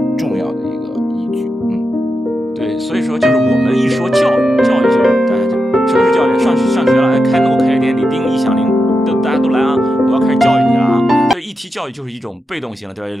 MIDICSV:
0, 0, Header, 1, 2, 480
1, 0, Start_track
1, 0, Tempo, 978793
1, 1578, Tempo, 918836
1, 1579, Time_signature, 4, 2, 24, 8
1, 3978, Tempo, 878477
1, 5900, End_track
2, 0, Start_track
2, 0, Title_t, "Grand piano"
2, 0, Program_c, 0, 0
2, 0, Control_c, 0, 64, 127
2, 0, Note_on_c, 0, 48, 42
2, 0, Note_on_c, 0, 58, 32
2, 0, Note_on_c, 0, 63, 32
2, 0, Note_on_c, 0, 72, 61
2, 76, Note_off_c, 0, 58, 0
2, 150, Note_on_c, 0, 70, 33
2, 241, Note_off_c, 0, 63, 0
2, 312, Note_on_c, 0, 63, 34
2, 403, Note_off_c, 0, 70, 0
2, 466, Note_on_c, 0, 58, 33
2, 563, Note_off_c, 0, 63, 0
2, 600, Note_off_c, 0, 48, 0
2, 625, Note_on_c, 0, 55, 36
2, 720, Note_off_c, 0, 58, 0
2, 787, Note_on_c, 0, 58, 34
2, 879, Note_off_c, 0, 55, 0
2, 945, Note_on_c, 0, 63, 33
2, 1040, Note_off_c, 0, 58, 0
2, 1096, Note_off_c, 0, 72, 0
2, 1106, Note_on_c, 0, 70, 33
2, 1198, Note_off_c, 0, 63, 0
2, 1270, Note_on_c, 0, 63, 34
2, 1361, Note_off_c, 0, 70, 0
2, 1432, Note_on_c, 0, 58, 33
2, 1522, Note_off_c, 0, 63, 0
2, 1582, Note_on_c, 0, 75, 97
2, 1583, Note_off_c, 0, 58, 0
2, 1587, Note_on_c, 0, 48, 58
2, 1589, Control_c, 0, 64, 0
2, 1666, Control_c, 0, 64, 127
2, 1705, Note_on_c, 0, 58, 45
2, 1826, Note_on_c, 0, 67, 45
2, 1894, Note_off_c, 0, 58, 0
2, 1941, Note_on_c, 0, 60, 41
2, 2015, Note_off_c, 0, 67, 0
2, 2053, Note_on_c, 0, 74, 84
2, 2058, Note_on_c, 0, 67, 48
2, 2061, Note_off_c, 0, 75, 0
2, 2133, Note_off_c, 0, 60, 0
2, 2180, Note_on_c, 0, 60, 45
2, 2251, Note_off_c, 0, 67, 0
2, 2292, Note_on_c, 0, 72, 81
2, 2297, Note_off_c, 0, 74, 0
2, 2299, Note_on_c, 0, 58, 46
2, 2373, Note_off_c, 0, 60, 0
2, 2417, Note_off_c, 0, 72, 0
2, 2424, Note_on_c, 0, 70, 78
2, 2425, Note_on_c, 0, 55, 47
2, 2492, Note_off_c, 0, 58, 0
2, 2504, Note_on_c, 0, 74, 62
2, 2505, Note_off_c, 0, 70, 0
2, 2524, Note_off_c, 0, 48, 0
2, 2532, Note_on_c, 0, 72, 86
2, 2539, Note_on_c, 0, 58, 45
2, 2541, Note_off_c, 0, 74, 0
2, 2548, Control_c, 0, 64, 0
2, 2614, Note_off_c, 0, 55, 0
2, 2647, Control_c, 0, 64, 127
2, 2661, Note_on_c, 0, 55, 47
2, 2730, Note_off_c, 0, 58, 0
2, 2783, Note_on_c, 0, 67, 48
2, 2849, Note_off_c, 0, 55, 0
2, 2891, Note_off_c, 0, 72, 0
2, 2894, Note_on_c, 0, 69, 72
2, 2896, Note_on_c, 0, 60, 43
2, 2968, Note_off_c, 0, 67, 0
2, 3006, Note_on_c, 0, 70, 85
2, 3011, Note_on_c, 0, 67, 45
2, 3012, Note_off_c, 0, 69, 0
2, 3084, Note_off_c, 0, 60, 0
2, 3135, Note_on_c, 0, 60, 46
2, 3201, Note_off_c, 0, 67, 0
2, 3247, Note_on_c, 0, 58, 45
2, 3324, Note_off_c, 0, 60, 0
2, 3367, Note_on_c, 0, 55, 42
2, 3445, Note_off_c, 0, 58, 0
2, 3486, Note_on_c, 0, 72, 87
2, 3492, Note_on_c, 0, 48, 57
2, 3493, Note_off_c, 0, 70, 0
2, 3494, Note_off_c, 0, 55, 0
2, 3507, Control_c, 0, 64, 0
2, 3599, Control_c, 0, 64, 127
2, 3620, Note_on_c, 0, 57, 43
2, 3728, Note_on_c, 0, 77, 77
2, 3738, Note_on_c, 0, 67, 43
2, 3739, Note_off_c, 0, 72, 0
2, 3815, Note_off_c, 0, 57, 0
2, 3859, Note_on_c, 0, 60, 46
2, 3929, Note_off_c, 0, 67, 0
2, 3977, Note_on_c, 0, 67, 45
2, 4048, Note_off_c, 0, 60, 0
2, 4095, Note_on_c, 0, 69, 48
2, 4168, Note_off_c, 0, 67, 0
2, 4215, Note_on_c, 0, 60, 47
2, 4286, Note_off_c, 0, 69, 0
2, 4335, Note_on_c, 0, 57, 46
2, 4405, Note_off_c, 0, 60, 0
2, 4429, Note_off_c, 0, 48, 0
2, 4449, Note_on_c, 0, 55, 48
2, 4525, Note_off_c, 0, 57, 0
2, 4568, Note_on_c, 0, 57, 47
2, 4642, Note_off_c, 0, 55, 0
2, 4685, Note_on_c, 0, 67, 46
2, 4761, Note_off_c, 0, 57, 0
2, 4808, Note_on_c, 0, 60, 48
2, 4881, Note_off_c, 0, 67, 0
2, 4928, Note_on_c, 0, 67, 48
2, 5003, Note_off_c, 0, 60, 0
2, 5046, Note_on_c, 0, 69, 54
2, 5123, Note_off_c, 0, 67, 0
2, 5168, Note_on_c, 0, 60, 52
2, 5243, Note_off_c, 0, 69, 0
2, 5289, Note_on_c, 0, 57, 44
2, 5365, Note_off_c, 0, 60, 0
2, 5389, Note_off_c, 0, 77, 0
2, 5397, Note_on_c, 0, 77, 98
2, 5406, Note_on_c, 0, 48, 61
2, 5413, Note_off_c, 0, 57, 0
2, 5425, Control_c, 0, 64, 0
2, 5503, Control_c, 0, 64, 127
2, 5532, Note_on_c, 0, 58, 49
2, 5652, Note_on_c, 0, 65, 51
2, 5729, Note_off_c, 0, 58, 0
2, 5770, Note_off_c, 0, 77, 0
2, 5770, Note_on_c, 0, 62, 47
2, 5771, Note_on_c, 0, 81, 89
2, 5848, Note_off_c, 0, 65, 0
2, 5895, Note_off_c, 0, 81, 0
2, 5900, Note_off_c, 0, 48, 0
2, 5900, Note_off_c, 0, 62, 0
2, 5900, End_track
0, 0, End_of_file